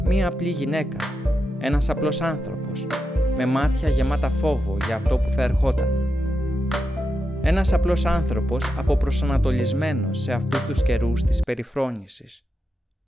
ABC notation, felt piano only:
X:1
M:4/4
L:1/8
Q:1/4=126
K:C
V:1 name="Felt piano"
c4- c d3 | c4 d c z2 | c4- c d3 | c4 d e3 |
c4- c d3 | c4 d c z2 |]